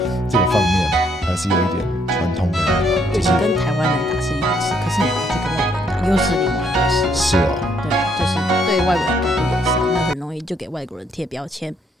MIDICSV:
0, 0, Header, 1, 6, 480
1, 0, Start_track
1, 0, Key_signature, 5, "major"
1, 0, Tempo, 291262
1, 84, Time_signature, 4, 2, 24, 8
1, 16699, End_track
2, 0, Start_track
2, 0, Title_t, "Fiddle"
2, 0, Program_c, 0, 110
2, 822, Note_on_c, 0, 80, 120
2, 1518, Note_on_c, 0, 78, 101
2, 1543, Note_off_c, 0, 80, 0
2, 2013, Note_on_c, 0, 76, 83
2, 2038, Note_off_c, 0, 78, 0
2, 2744, Note_off_c, 0, 76, 0
2, 4174, Note_on_c, 0, 76, 106
2, 4398, Note_on_c, 0, 75, 100
2, 4423, Note_off_c, 0, 76, 0
2, 4639, Note_off_c, 0, 75, 0
2, 4649, Note_on_c, 0, 74, 113
2, 4881, Note_on_c, 0, 73, 96
2, 4906, Note_off_c, 0, 74, 0
2, 5126, Note_off_c, 0, 73, 0
2, 5135, Note_on_c, 0, 66, 53
2, 5359, Note_on_c, 0, 70, 99
2, 5384, Note_off_c, 0, 66, 0
2, 5625, Note_on_c, 0, 73, 96
2, 5650, Note_off_c, 0, 70, 0
2, 5862, Note_on_c, 0, 75, 90
2, 5887, Note_off_c, 0, 73, 0
2, 7284, Note_off_c, 0, 75, 0
2, 7294, Note_on_c, 0, 78, 102
2, 7974, Note_off_c, 0, 78, 0
2, 8025, Note_on_c, 0, 82, 97
2, 8244, Note_on_c, 0, 83, 110
2, 8269, Note_off_c, 0, 82, 0
2, 8732, Note_on_c, 0, 78, 94
2, 8757, Note_off_c, 0, 83, 0
2, 8990, Note_on_c, 0, 80, 114
2, 9014, Note_off_c, 0, 78, 0
2, 9212, Note_off_c, 0, 80, 0
2, 10162, Note_on_c, 0, 78, 97
2, 10847, Note_off_c, 0, 78, 0
2, 10893, Note_on_c, 0, 80, 104
2, 11118, Note_on_c, 0, 82, 112
2, 11143, Note_off_c, 0, 80, 0
2, 11589, Note_on_c, 0, 77, 83
2, 11614, Note_off_c, 0, 82, 0
2, 11846, Note_off_c, 0, 77, 0
2, 11856, Note_on_c, 0, 80, 94
2, 12069, Note_off_c, 0, 80, 0
2, 13045, Note_on_c, 0, 80, 110
2, 13782, Note_on_c, 0, 83, 99
2, 13806, Note_off_c, 0, 80, 0
2, 13996, Note_on_c, 0, 85, 113
2, 14021, Note_off_c, 0, 83, 0
2, 14479, Note_on_c, 0, 80, 96
2, 14504, Note_off_c, 0, 85, 0
2, 14724, Note_off_c, 0, 80, 0
2, 14734, Note_on_c, 0, 82, 113
2, 14871, Note_off_c, 0, 82, 0
2, 15223, Note_on_c, 0, 76, 102
2, 15450, Note_on_c, 0, 78, 86
2, 15475, Note_off_c, 0, 76, 0
2, 16168, Note_off_c, 0, 78, 0
2, 16178, Note_on_c, 0, 78, 105
2, 16699, Note_off_c, 0, 78, 0
2, 16699, End_track
3, 0, Start_track
3, 0, Title_t, "Mandolin"
3, 0, Program_c, 1, 25
3, 547, Note_on_c, 1, 59, 82
3, 555, Note_on_c, 1, 66, 87
3, 562, Note_on_c, 1, 75, 98
3, 568, Note_on_c, 1, 83, 91
3, 713, Note_off_c, 1, 59, 0
3, 717, Note_off_c, 1, 66, 0
3, 720, Note_off_c, 1, 75, 0
3, 723, Note_off_c, 1, 83, 0
3, 1510, Note_on_c, 1, 59, 86
3, 1519, Note_on_c, 1, 66, 108
3, 1525, Note_on_c, 1, 75, 98
3, 1530, Note_on_c, 1, 83, 102
3, 1675, Note_off_c, 1, 59, 0
3, 1679, Note_off_c, 1, 66, 0
3, 1682, Note_off_c, 1, 75, 0
3, 1685, Note_off_c, 1, 83, 0
3, 2470, Note_on_c, 1, 59, 86
3, 2478, Note_on_c, 1, 64, 90
3, 2482, Note_on_c, 1, 71, 98
3, 2486, Note_on_c, 1, 80, 111
3, 2635, Note_off_c, 1, 59, 0
3, 2639, Note_off_c, 1, 64, 0
3, 2641, Note_off_c, 1, 71, 0
3, 2643, Note_off_c, 1, 80, 0
3, 3431, Note_on_c, 1, 59, 97
3, 3437, Note_on_c, 1, 64, 101
3, 3445, Note_on_c, 1, 71, 105
3, 3449, Note_on_c, 1, 80, 100
3, 3596, Note_off_c, 1, 59, 0
3, 3599, Note_off_c, 1, 64, 0
3, 3603, Note_off_c, 1, 71, 0
3, 3605, Note_off_c, 1, 80, 0
3, 4393, Note_on_c, 1, 58, 91
3, 4403, Note_on_c, 1, 66, 98
3, 4408, Note_on_c, 1, 73, 95
3, 4415, Note_on_c, 1, 78, 99
3, 4557, Note_off_c, 1, 58, 0
3, 4562, Note_off_c, 1, 66, 0
3, 4565, Note_off_c, 1, 73, 0
3, 4568, Note_off_c, 1, 78, 0
3, 5357, Note_on_c, 1, 58, 97
3, 5361, Note_on_c, 1, 66, 104
3, 5370, Note_on_c, 1, 73, 110
3, 5377, Note_on_c, 1, 78, 108
3, 5519, Note_off_c, 1, 58, 0
3, 5522, Note_off_c, 1, 66, 0
3, 5526, Note_off_c, 1, 73, 0
3, 5529, Note_off_c, 1, 78, 0
3, 6317, Note_on_c, 1, 61, 90
3, 6328, Note_on_c, 1, 66, 91
3, 6333, Note_on_c, 1, 75, 100
3, 6339, Note_on_c, 1, 83, 104
3, 6479, Note_off_c, 1, 61, 0
3, 6485, Note_off_c, 1, 66, 0
3, 6487, Note_off_c, 1, 75, 0
3, 6491, Note_off_c, 1, 83, 0
3, 7278, Note_on_c, 1, 61, 92
3, 7285, Note_on_c, 1, 66, 98
3, 7292, Note_on_c, 1, 75, 103
3, 7298, Note_on_c, 1, 83, 108
3, 7440, Note_off_c, 1, 61, 0
3, 7444, Note_off_c, 1, 66, 0
3, 7447, Note_off_c, 1, 75, 0
3, 7450, Note_off_c, 1, 83, 0
3, 8239, Note_on_c, 1, 59, 94
3, 8247, Note_on_c, 1, 68, 92
3, 8251, Note_on_c, 1, 75, 97
3, 8257, Note_on_c, 1, 80, 99
3, 8400, Note_off_c, 1, 59, 0
3, 8404, Note_off_c, 1, 68, 0
3, 8406, Note_off_c, 1, 75, 0
3, 8410, Note_off_c, 1, 80, 0
3, 9193, Note_on_c, 1, 59, 102
3, 9204, Note_on_c, 1, 68, 94
3, 9208, Note_on_c, 1, 75, 100
3, 9213, Note_on_c, 1, 80, 105
3, 9357, Note_off_c, 1, 59, 0
3, 9363, Note_off_c, 1, 68, 0
3, 9365, Note_off_c, 1, 75, 0
3, 9368, Note_off_c, 1, 80, 0
3, 10152, Note_on_c, 1, 58, 91
3, 10160, Note_on_c, 1, 66, 93
3, 10167, Note_on_c, 1, 73, 100
3, 10171, Note_on_c, 1, 78, 102
3, 10317, Note_off_c, 1, 58, 0
3, 10321, Note_off_c, 1, 66, 0
3, 10324, Note_off_c, 1, 73, 0
3, 10327, Note_off_c, 1, 78, 0
3, 11107, Note_on_c, 1, 58, 92
3, 11114, Note_on_c, 1, 66, 99
3, 11121, Note_on_c, 1, 73, 106
3, 11127, Note_on_c, 1, 78, 111
3, 11274, Note_off_c, 1, 58, 0
3, 11278, Note_off_c, 1, 66, 0
3, 11281, Note_off_c, 1, 73, 0
3, 11284, Note_off_c, 1, 78, 0
3, 12068, Note_on_c, 1, 61, 88
3, 12076, Note_on_c, 1, 65, 97
3, 12081, Note_on_c, 1, 73, 99
3, 12086, Note_on_c, 1, 80, 100
3, 12235, Note_off_c, 1, 61, 0
3, 12239, Note_off_c, 1, 65, 0
3, 12241, Note_off_c, 1, 73, 0
3, 12244, Note_off_c, 1, 80, 0
3, 13025, Note_on_c, 1, 61, 104
3, 13033, Note_on_c, 1, 65, 98
3, 13039, Note_on_c, 1, 73, 110
3, 13044, Note_on_c, 1, 80, 115
3, 13193, Note_off_c, 1, 61, 0
3, 13197, Note_off_c, 1, 65, 0
3, 13199, Note_off_c, 1, 73, 0
3, 13202, Note_off_c, 1, 80, 0
3, 13983, Note_on_c, 1, 58, 91
3, 13990, Note_on_c, 1, 66, 94
3, 13996, Note_on_c, 1, 73, 99
3, 14000, Note_on_c, 1, 78, 105
3, 14151, Note_off_c, 1, 58, 0
3, 14155, Note_off_c, 1, 66, 0
3, 14158, Note_off_c, 1, 73, 0
3, 14160, Note_off_c, 1, 78, 0
3, 14943, Note_on_c, 1, 58, 90
3, 14950, Note_on_c, 1, 66, 95
3, 14955, Note_on_c, 1, 73, 95
3, 14963, Note_on_c, 1, 78, 104
3, 15111, Note_off_c, 1, 58, 0
3, 15114, Note_off_c, 1, 66, 0
3, 15117, Note_off_c, 1, 73, 0
3, 15121, Note_off_c, 1, 78, 0
3, 15905, Note_on_c, 1, 59, 87
3, 15915, Note_on_c, 1, 66, 96
3, 15921, Note_on_c, 1, 75, 98
3, 15926, Note_on_c, 1, 83, 101
3, 16071, Note_off_c, 1, 59, 0
3, 16076, Note_off_c, 1, 66, 0
3, 16079, Note_off_c, 1, 75, 0
3, 16082, Note_off_c, 1, 83, 0
3, 16699, End_track
4, 0, Start_track
4, 0, Title_t, "Five-string banjo"
4, 0, Program_c, 2, 105
4, 7762, Note_on_c, 2, 63, 68
4, 8015, Note_on_c, 2, 68, 65
4, 8242, Note_on_c, 2, 59, 62
4, 8448, Note_off_c, 2, 63, 0
4, 8486, Note_off_c, 2, 68, 0
4, 8506, Note_on_c, 2, 68, 55
4, 8729, Note_on_c, 2, 63, 72
4, 8928, Note_off_c, 2, 59, 0
4, 8976, Note_on_c, 2, 71, 55
4, 9165, Note_off_c, 2, 68, 0
4, 9206, Note_on_c, 2, 68, 59
4, 9412, Note_off_c, 2, 63, 0
4, 9464, Note_on_c, 2, 63, 58
4, 9640, Note_off_c, 2, 71, 0
4, 9683, Note_off_c, 2, 63, 0
4, 9687, Note_off_c, 2, 68, 0
4, 9689, Note_on_c, 2, 66, 67
4, 9920, Note_off_c, 2, 66, 0
4, 9940, Note_on_c, 2, 66, 64
4, 10158, Note_off_c, 2, 66, 0
4, 10177, Note_on_c, 2, 66, 60
4, 10405, Note_off_c, 2, 66, 0
4, 10425, Note_on_c, 2, 66, 59
4, 10636, Note_off_c, 2, 66, 0
4, 10656, Note_on_c, 2, 66, 70
4, 10905, Note_on_c, 2, 61, 55
4, 11110, Note_off_c, 2, 66, 0
4, 11129, Note_on_c, 2, 66, 59
4, 11365, Note_off_c, 2, 66, 0
4, 11385, Note_on_c, 2, 66, 59
4, 11609, Note_off_c, 2, 66, 0
4, 11611, Note_on_c, 2, 65, 69
4, 11863, Note_on_c, 2, 68, 63
4, 12086, Note_on_c, 2, 71, 64
4, 12136, Note_off_c, 2, 61, 0
4, 12292, Note_off_c, 2, 65, 0
4, 12345, Note_on_c, 2, 65, 60
4, 12523, Note_off_c, 2, 68, 0
4, 12571, Note_on_c, 2, 68, 71
4, 12770, Note_off_c, 2, 71, 0
4, 12826, Note_on_c, 2, 61, 60
4, 13004, Note_off_c, 2, 65, 0
4, 13040, Note_on_c, 2, 65, 60
4, 13252, Note_off_c, 2, 68, 0
4, 13303, Note_on_c, 2, 68, 58
4, 13484, Note_off_c, 2, 61, 0
4, 13521, Note_on_c, 2, 61, 83
4, 13523, Note_off_c, 2, 65, 0
4, 13527, Note_off_c, 2, 68, 0
4, 13775, Note_on_c, 2, 66, 63
4, 13984, Note_off_c, 2, 66, 0
4, 14004, Note_on_c, 2, 66, 58
4, 14206, Note_off_c, 2, 61, 0
4, 14261, Note_on_c, 2, 61, 69
4, 14462, Note_off_c, 2, 66, 0
4, 14482, Note_on_c, 2, 66, 64
4, 14715, Note_off_c, 2, 66, 0
4, 14735, Note_on_c, 2, 66, 60
4, 14921, Note_off_c, 2, 61, 0
4, 14940, Note_off_c, 2, 66, 0
4, 14960, Note_on_c, 2, 66, 60
4, 15196, Note_off_c, 2, 66, 0
4, 15216, Note_on_c, 2, 66, 56
4, 15443, Note_off_c, 2, 66, 0
4, 15446, Note_on_c, 2, 63, 63
4, 15690, Note_on_c, 2, 66, 59
4, 15920, Note_on_c, 2, 59, 61
4, 16127, Note_off_c, 2, 63, 0
4, 16151, Note_off_c, 2, 66, 0
4, 16170, Note_on_c, 2, 66, 54
4, 16400, Note_on_c, 2, 63, 72
4, 16604, Note_off_c, 2, 59, 0
4, 16699, Note_off_c, 2, 63, 0
4, 16699, Note_off_c, 2, 66, 0
4, 16699, End_track
5, 0, Start_track
5, 0, Title_t, "Steel-string acoustic guitar"
5, 0, Program_c, 3, 25
5, 84, Note_on_c, 3, 47, 89
5, 549, Note_on_c, 3, 54, 93
5, 562, Note_on_c, 3, 59, 88
5, 575, Note_on_c, 3, 63, 105
5, 578, Note_on_c, 3, 66, 96
5, 787, Note_off_c, 3, 66, 0
5, 801, Note_off_c, 3, 54, 0
5, 807, Note_off_c, 3, 59, 0
5, 807, Note_on_c, 3, 66, 60
5, 814, Note_off_c, 3, 63, 0
5, 838, Note_on_c, 3, 63, 51
5, 1000, Note_off_c, 3, 47, 0
5, 1030, Note_off_c, 3, 66, 0
5, 1041, Note_on_c, 3, 44, 94
5, 1046, Note_off_c, 3, 63, 0
5, 1501, Note_off_c, 3, 44, 0
5, 1527, Note_on_c, 3, 42, 88
5, 1984, Note_off_c, 3, 42, 0
5, 2008, Note_on_c, 3, 40, 86
5, 2474, Note_on_c, 3, 52, 92
5, 2485, Note_on_c, 3, 56, 92
5, 2494, Note_on_c, 3, 59, 108
5, 2506, Note_on_c, 3, 64, 110
5, 2710, Note_off_c, 3, 64, 0
5, 2724, Note_off_c, 3, 52, 0
5, 2730, Note_off_c, 3, 56, 0
5, 2730, Note_on_c, 3, 64, 63
5, 2734, Note_off_c, 3, 59, 0
5, 2760, Note_on_c, 3, 59, 52
5, 2923, Note_off_c, 3, 40, 0
5, 2952, Note_off_c, 3, 64, 0
5, 2965, Note_on_c, 3, 47, 92
5, 2968, Note_off_c, 3, 59, 0
5, 3433, Note_on_c, 3, 52, 83
5, 3443, Note_on_c, 3, 56, 92
5, 3457, Note_on_c, 3, 59, 91
5, 3467, Note_on_c, 3, 64, 100
5, 3881, Note_off_c, 3, 47, 0
5, 3898, Note_off_c, 3, 52, 0
5, 3903, Note_off_c, 3, 56, 0
5, 3910, Note_off_c, 3, 59, 0
5, 3914, Note_off_c, 3, 64, 0
5, 3920, Note_on_c, 3, 42, 99
5, 4393, Note_on_c, 3, 54, 90
5, 4404, Note_on_c, 3, 58, 104
5, 4417, Note_on_c, 3, 61, 95
5, 4426, Note_on_c, 3, 66, 110
5, 4839, Note_off_c, 3, 42, 0
5, 4858, Note_off_c, 3, 54, 0
5, 4863, Note_off_c, 3, 58, 0
5, 4870, Note_off_c, 3, 61, 0
5, 4874, Note_off_c, 3, 66, 0
5, 4884, Note_on_c, 3, 49, 98
5, 5357, Note_on_c, 3, 54, 83
5, 5369, Note_on_c, 3, 58, 97
5, 5380, Note_on_c, 3, 61, 88
5, 5390, Note_on_c, 3, 66, 92
5, 5801, Note_off_c, 3, 49, 0
5, 5820, Note_off_c, 3, 54, 0
5, 5826, Note_off_c, 3, 58, 0
5, 5832, Note_off_c, 3, 61, 0
5, 5837, Note_off_c, 3, 66, 0
5, 5847, Note_on_c, 3, 47, 90
5, 6301, Note_off_c, 3, 47, 0
5, 6321, Note_on_c, 3, 47, 100
5, 6330, Note_on_c, 3, 51, 100
5, 6344, Note_on_c, 3, 61, 96
5, 6353, Note_on_c, 3, 66, 101
5, 6782, Note_off_c, 3, 47, 0
5, 6787, Note_off_c, 3, 51, 0
5, 6793, Note_off_c, 3, 61, 0
5, 6798, Note_off_c, 3, 66, 0
5, 6813, Note_on_c, 3, 42, 94
5, 7272, Note_on_c, 3, 47, 80
5, 7287, Note_on_c, 3, 51, 91
5, 7297, Note_on_c, 3, 61, 92
5, 7303, Note_on_c, 3, 66, 94
5, 7726, Note_off_c, 3, 42, 0
5, 7738, Note_off_c, 3, 47, 0
5, 7745, Note_off_c, 3, 51, 0
5, 7750, Note_off_c, 3, 61, 0
5, 7753, Note_off_c, 3, 66, 0
5, 7761, Note_on_c, 3, 44, 90
5, 8239, Note_on_c, 3, 56, 89
5, 8252, Note_on_c, 3, 59, 98
5, 8262, Note_on_c, 3, 63, 100
5, 8275, Note_on_c, 3, 68, 108
5, 8472, Note_off_c, 3, 68, 0
5, 8487, Note_off_c, 3, 56, 0
5, 8492, Note_on_c, 3, 68, 67
5, 8494, Note_off_c, 3, 59, 0
5, 8499, Note_off_c, 3, 63, 0
5, 8525, Note_on_c, 3, 63, 51
5, 8680, Note_off_c, 3, 44, 0
5, 8714, Note_off_c, 3, 68, 0
5, 8721, Note_on_c, 3, 46, 96
5, 8731, Note_off_c, 3, 63, 0
5, 9182, Note_off_c, 3, 46, 0
5, 9200, Note_on_c, 3, 44, 94
5, 9662, Note_off_c, 3, 44, 0
5, 9685, Note_on_c, 3, 42, 88
5, 10154, Note_on_c, 3, 54, 94
5, 10170, Note_on_c, 3, 58, 103
5, 10180, Note_on_c, 3, 61, 104
5, 10190, Note_on_c, 3, 66, 106
5, 10601, Note_off_c, 3, 42, 0
5, 10618, Note_off_c, 3, 54, 0
5, 10626, Note_off_c, 3, 58, 0
5, 10631, Note_off_c, 3, 61, 0
5, 10636, Note_off_c, 3, 66, 0
5, 10645, Note_on_c, 3, 49, 94
5, 11109, Note_on_c, 3, 54, 91
5, 11128, Note_on_c, 3, 58, 92
5, 11135, Note_on_c, 3, 61, 99
5, 11146, Note_on_c, 3, 66, 93
5, 11561, Note_off_c, 3, 49, 0
5, 11575, Note_off_c, 3, 54, 0
5, 11585, Note_off_c, 3, 58, 0
5, 11589, Note_off_c, 3, 61, 0
5, 11594, Note_off_c, 3, 66, 0
5, 11604, Note_on_c, 3, 49, 94
5, 12070, Note_on_c, 3, 53, 97
5, 12080, Note_on_c, 3, 56, 103
5, 12093, Note_on_c, 3, 61, 108
5, 12105, Note_on_c, 3, 65, 94
5, 12304, Note_off_c, 3, 65, 0
5, 12322, Note_off_c, 3, 53, 0
5, 12324, Note_on_c, 3, 65, 66
5, 12327, Note_off_c, 3, 56, 0
5, 12334, Note_off_c, 3, 61, 0
5, 12357, Note_on_c, 3, 61, 54
5, 12520, Note_off_c, 3, 49, 0
5, 12549, Note_off_c, 3, 65, 0
5, 12558, Note_on_c, 3, 46, 92
5, 12566, Note_off_c, 3, 61, 0
5, 13019, Note_off_c, 3, 46, 0
5, 13033, Note_on_c, 3, 44, 90
5, 13497, Note_off_c, 3, 44, 0
5, 13511, Note_on_c, 3, 42, 97
5, 13990, Note_on_c, 3, 54, 94
5, 14004, Note_on_c, 3, 58, 93
5, 14011, Note_on_c, 3, 61, 96
5, 14025, Note_on_c, 3, 66, 108
5, 14433, Note_off_c, 3, 42, 0
5, 14455, Note_off_c, 3, 54, 0
5, 14462, Note_off_c, 3, 58, 0
5, 14466, Note_off_c, 3, 61, 0
5, 14473, Note_off_c, 3, 66, 0
5, 14481, Note_on_c, 3, 49, 92
5, 14950, Note_on_c, 3, 54, 81
5, 14965, Note_on_c, 3, 58, 96
5, 14975, Note_on_c, 3, 61, 85
5, 14982, Note_on_c, 3, 66, 94
5, 15191, Note_off_c, 3, 66, 0
5, 15201, Note_off_c, 3, 54, 0
5, 15209, Note_off_c, 3, 58, 0
5, 15210, Note_on_c, 3, 66, 59
5, 15214, Note_off_c, 3, 61, 0
5, 15243, Note_on_c, 3, 61, 46
5, 15397, Note_off_c, 3, 49, 0
5, 15431, Note_off_c, 3, 66, 0
5, 15439, Note_on_c, 3, 47, 93
5, 15448, Note_off_c, 3, 61, 0
5, 15903, Note_on_c, 3, 54, 99
5, 15915, Note_on_c, 3, 59, 93
5, 15926, Note_on_c, 3, 63, 90
5, 15933, Note_on_c, 3, 66, 96
5, 16355, Note_off_c, 3, 47, 0
5, 16370, Note_off_c, 3, 54, 0
5, 16376, Note_off_c, 3, 59, 0
5, 16382, Note_off_c, 3, 63, 0
5, 16385, Note_off_c, 3, 66, 0
5, 16403, Note_on_c, 3, 42, 97
5, 16699, Note_off_c, 3, 42, 0
5, 16699, End_track
6, 0, Start_track
6, 0, Title_t, "Upright bass"
6, 0, Program_c, 4, 32
6, 78, Note_on_c, 4, 35, 92
6, 426, Note_off_c, 4, 35, 0
6, 559, Note_on_c, 4, 35, 88
6, 970, Note_off_c, 4, 35, 0
6, 1039, Note_on_c, 4, 37, 84
6, 1450, Note_off_c, 4, 37, 0
6, 1522, Note_on_c, 4, 39, 88
6, 1932, Note_off_c, 4, 39, 0
6, 2002, Note_on_c, 4, 40, 94
6, 2694, Note_off_c, 4, 40, 0
6, 2961, Note_on_c, 4, 35, 89
6, 3654, Note_off_c, 4, 35, 0
6, 3926, Note_on_c, 4, 42, 94
6, 4272, Note_off_c, 4, 42, 0
6, 4409, Note_on_c, 4, 30, 86
6, 4816, Note_off_c, 4, 30, 0
6, 4882, Note_on_c, 4, 32, 91
6, 5292, Note_off_c, 4, 32, 0
6, 5370, Note_on_c, 4, 34, 88
6, 5777, Note_off_c, 4, 34, 0
6, 5843, Note_on_c, 4, 35, 90
6, 6535, Note_off_c, 4, 35, 0
6, 6807, Note_on_c, 4, 35, 82
6, 7216, Note_off_c, 4, 35, 0
6, 7280, Note_on_c, 4, 34, 82
6, 7692, Note_off_c, 4, 34, 0
6, 7767, Note_on_c, 4, 32, 94
6, 8458, Note_off_c, 4, 32, 0
6, 8728, Note_on_c, 4, 34, 91
6, 9136, Note_off_c, 4, 34, 0
6, 9202, Note_on_c, 4, 32, 88
6, 9612, Note_off_c, 4, 32, 0
6, 9682, Note_on_c, 4, 30, 96
6, 10374, Note_off_c, 4, 30, 0
6, 10637, Note_on_c, 4, 34, 88
6, 11050, Note_off_c, 4, 34, 0
6, 11119, Note_on_c, 4, 35, 88
6, 11531, Note_off_c, 4, 35, 0
6, 11598, Note_on_c, 4, 37, 100
6, 12291, Note_off_c, 4, 37, 0
6, 12549, Note_on_c, 4, 32, 90
6, 13245, Note_off_c, 4, 32, 0
6, 13523, Note_on_c, 4, 42, 98
6, 14214, Note_off_c, 4, 42, 0
6, 14474, Note_on_c, 4, 39, 93
6, 14887, Note_off_c, 4, 39, 0
6, 14960, Note_on_c, 4, 37, 87
6, 15370, Note_off_c, 4, 37, 0
6, 15442, Note_on_c, 4, 35, 96
6, 16132, Note_off_c, 4, 35, 0
6, 16404, Note_on_c, 4, 34, 89
6, 16699, Note_off_c, 4, 34, 0
6, 16699, End_track
0, 0, End_of_file